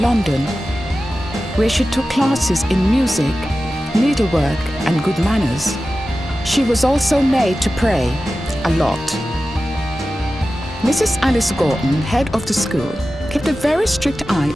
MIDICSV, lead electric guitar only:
0, 0, Header, 1, 2, 480
1, 0, Start_track
1, 0, Tempo, 431655
1, 50, Time_signature, 4, 2, 24, 8
1, 16171, End_track
2, 0, Start_track
2, 0, Title_t, "Lead electric guitar"
2, 0, Program_c, 0, 29
2, 31, Note_on_c, 0, 79, 101
2, 285, Note_off_c, 0, 79, 0
2, 290, Note_on_c, 0, 77, 98
2, 498, Note_off_c, 0, 77, 0
2, 512, Note_on_c, 0, 77, 90
2, 968, Note_off_c, 0, 77, 0
2, 985, Note_on_c, 0, 81, 102
2, 1445, Note_off_c, 0, 81, 0
2, 1470, Note_on_c, 0, 77, 104
2, 1705, Note_off_c, 0, 77, 0
2, 1707, Note_on_c, 0, 74, 94
2, 1923, Note_off_c, 0, 74, 0
2, 1927, Note_on_c, 0, 75, 96
2, 2134, Note_on_c, 0, 82, 113
2, 2199, Note_off_c, 0, 75, 0
2, 2850, Note_off_c, 0, 82, 0
2, 2855, Note_on_c, 0, 81, 110
2, 3844, Note_on_c, 0, 79, 101
2, 3887, Note_off_c, 0, 81, 0
2, 4324, Note_off_c, 0, 79, 0
2, 4329, Note_on_c, 0, 77, 100
2, 4817, Note_on_c, 0, 75, 81
2, 4849, Note_off_c, 0, 77, 0
2, 5308, Note_on_c, 0, 77, 92
2, 5333, Note_off_c, 0, 75, 0
2, 5518, Note_off_c, 0, 77, 0
2, 5523, Note_on_c, 0, 79, 91
2, 5769, Note_off_c, 0, 79, 0
2, 5773, Note_on_c, 0, 77, 95
2, 6007, Note_on_c, 0, 81, 90
2, 6044, Note_off_c, 0, 77, 0
2, 6493, Note_on_c, 0, 79, 81
2, 6529, Note_off_c, 0, 81, 0
2, 6752, Note_off_c, 0, 79, 0
2, 6756, Note_on_c, 0, 77, 84
2, 6992, Note_off_c, 0, 77, 0
2, 7005, Note_on_c, 0, 77, 85
2, 7458, Note_off_c, 0, 77, 0
2, 7737, Note_on_c, 0, 79, 104
2, 7972, Note_off_c, 0, 79, 0
2, 7976, Note_on_c, 0, 77, 99
2, 8109, Note_on_c, 0, 74, 75
2, 8145, Note_off_c, 0, 77, 0
2, 8200, Note_on_c, 0, 77, 95
2, 8203, Note_off_c, 0, 74, 0
2, 8697, Note_on_c, 0, 81, 97
2, 8704, Note_off_c, 0, 77, 0
2, 9191, Note_on_c, 0, 77, 108
2, 9192, Note_off_c, 0, 81, 0
2, 9431, Note_off_c, 0, 77, 0
2, 9441, Note_on_c, 0, 74, 99
2, 9662, Note_off_c, 0, 74, 0
2, 9667, Note_on_c, 0, 75, 99
2, 9885, Note_off_c, 0, 75, 0
2, 9923, Note_on_c, 0, 82, 106
2, 10635, Note_on_c, 0, 79, 96
2, 10650, Note_off_c, 0, 82, 0
2, 11596, Note_on_c, 0, 81, 101
2, 11612, Note_off_c, 0, 79, 0
2, 12078, Note_off_c, 0, 81, 0
2, 12089, Note_on_c, 0, 79, 93
2, 12552, Note_off_c, 0, 79, 0
2, 12557, Note_on_c, 0, 77, 81
2, 13218, Note_off_c, 0, 77, 0
2, 13737, Note_on_c, 0, 69, 104
2, 13966, Note_off_c, 0, 69, 0
2, 13969, Note_on_c, 0, 72, 78
2, 14225, Note_off_c, 0, 72, 0
2, 14225, Note_on_c, 0, 74, 90
2, 14911, Note_off_c, 0, 74, 0
2, 14915, Note_on_c, 0, 72, 90
2, 15154, Note_off_c, 0, 72, 0
2, 15163, Note_on_c, 0, 69, 90
2, 15387, Note_on_c, 0, 72, 89
2, 15398, Note_off_c, 0, 69, 0
2, 15620, Note_on_c, 0, 69, 93
2, 15630, Note_off_c, 0, 72, 0
2, 15866, Note_off_c, 0, 69, 0
2, 15876, Note_on_c, 0, 65, 103
2, 16171, Note_off_c, 0, 65, 0
2, 16171, End_track
0, 0, End_of_file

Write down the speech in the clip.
London, where she took classes in music, needlework, and good manners. She was also made to pray a lot. Mrs. Alice Gorton, head of the school, kept a very strict eye